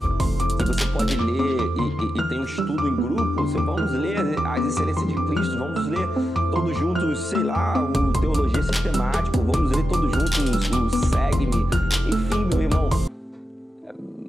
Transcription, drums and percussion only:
0.00 kick loud
0.00 closed hi-hat medium
0.20 kick medium
0.20 open hi-hat loud
0.40 closed hi-hat soft
0.50 closed hi-hat medium
0.60 kick loud
0.60 closed hi-hat medium
0.66 closed hi-hat medium
0.73 closed hi-hat medium
0.80 clap loud
0.80 closed hi-hat medium
0.99 closed hi-hat medium
1.09 clap medium
7.95 kick loud
7.95 closed hi-hat medium
8.15 kick loud
8.15 closed hi-hat medium
8.34 closed hi-hat medium
8.54 kick loud
8.54 closed hi-hat medium
8.74 clap loud
8.74 closed hi-hat medium
8.94 closed hi-hat medium
9.14 cross-stick loud
9.14 closed hi-hat medium
9.34 kick medium
9.34 closed hi-hat medium
9.54 kick loud
9.54 closed hi-hat medium
9.74 cross-stick medium
9.74 closed hi-hat loud
9.93 closed hi-hat medium
10.13 kick medium
10.13 closed hi-hat medium
10.20 closed hi-hat medium
10.27 closed hi-hat medium
10.33 clap loud
10.33 closed hi-hat medium
10.40 closed hi-hat medium
10.46 closed hi-hat medium
10.53 closed hi-hat medium
10.63 clap medium
10.73 closed hi-hat medium
10.93 closed hi-hat medium
11.03 kick loud
11.13 kick loud
11.13 closed hi-hat medium
11.32 kick loud
11.32 closed hi-hat medium
11.52 closed hi-hat medium
11.72 kick medium
11.72 closed hi-hat medium
11.92 clap loud
11.92 closed hi-hat medium
12.12 closed hi-hat medium
12.32 cross-stick loud
12.32 closed hi-hat medium
12.52 kick medium
12.52 closed hi-hat medium
12.72 kick loud
12.72 closed hi-hat medium
12.91 kick loud
12.91 open hi-hat loud

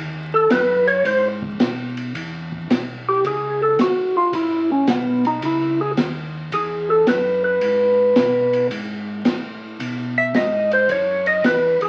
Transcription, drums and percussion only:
0.50 kick soft
0.50 snare medium
0.50 hi-hat pedal medium
0.50 ride medium
0.87 ride soft
1.05 kick soft
1.05 ride medium
1.42 kick medium
1.60 kick soft
1.60 snare medium
1.60 hi-hat pedal medium
1.60 ride medium
1.97 ride soft
2.15 kick soft
2.15 ride medium
2.52 kick soft
2.70 kick soft
2.70 snare medium
2.70 hi-hat pedal medium
2.70 ride medium
3.24 kick soft
3.24 ride medium
3.79 kick soft
3.79 snare medium
3.79 hi-hat pedal soft
3.79 ride medium
4.33 kick soft
4.33 ride medium
4.87 kick soft
4.87 snare medium
4.87 hi-hat pedal medium
4.87 ride medium
5.25 ride soft
5.42 kick soft
5.42 ride medium
5.97 kick soft
5.97 snare medium
5.97 hi-hat pedal medium
5.97 ride medium
6.52 kick soft
6.52 ride medium
7.07 kick soft
7.07 snare medium
7.07 hi-hat pedal medium
7.07 ride medium
7.61 kick soft
7.61 ride medium
8.16 kick soft
8.16 snare medium
8.16 hi-hat pedal medium
8.16 ride medium
8.53 ride soft
8.71 kick soft
8.71 ride medium
9.25 kick soft
9.25 snare medium
9.25 hi-hat pedal medium
9.25 ride medium
9.80 kick soft
9.80 ride medium
10.34 kick soft
10.34 snare medium
10.34 hi-hat pedal medium
10.34 ride medium
10.71 ride soft
10.89 kick soft
10.89 ride medium
11.26 ride soft
11.44 kick soft
11.44 snare medium
11.44 hi-hat pedal medium
11.44 ride medium
11.81 ride soft

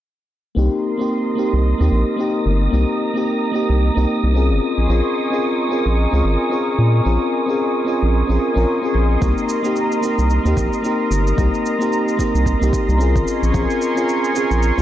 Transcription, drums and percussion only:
9.22 kick loud
9.22 shaker soft
9.38 shaker soft
9.49 shaker medium
9.65 shaker soft
9.76 shaker soft
9.92 shaker soft
10.03 shaker medium
10.19 shaker soft
10.30 shaker soft
10.46 shaker soft
10.57 kick medium
10.57 shaker medium
10.73 shaker soft
10.85 shaker soft
11.12 shaker medium
11.27 shaker soft
11.38 kick loud
11.38 shaker soft
11.54 shaker soft
11.66 shaker medium
11.81 shaker soft
11.93 shaker soft
12.08 shaker soft
12.19 kick medium
12.19 shaker medium
12.35 shaker soft
12.46 kick medium
12.46 shaker soft
12.62 shaker soft
12.73 kick medium
12.73 shaker medium
12.89 shaker soft
13.01 shaker soft
13.16 kick medium
13.16 shaker soft
13.28 shaker medium
13.43 shaker soft
13.54 kick loud
13.54 shaker soft
13.70 shaker soft
13.82 shaker medium
13.97 shaker soft
14.09 shaker soft
14.24 shaker soft
14.36 shaker medium
14.51 shaker soft
14.63 shaker soft

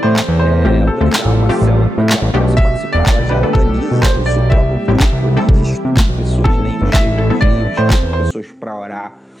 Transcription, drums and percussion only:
0.17 snare medium
0.17 clap loud
1.13 snare medium
1.13 clap loud
2.10 snare medium
2.10 clap loud
2.58 kick loud
3.07 kick loud
3.07 snare medium
3.07 clap loud
3.55 kick loud
4.03 kick loud
4.03 snare medium
4.03 clap loud
4.52 kick loud
5.00 kick loud
5.00 snare medium
5.00 clap loud
5.49 kick loud
5.97 kick loud
5.97 snare medium
5.97 clap loud
6.46 kick loud
6.94 kick loud
6.94 snare medium
6.94 clap loud
7.42 kick loud
7.91 kick loud
7.91 snare medium
7.91 clap loud

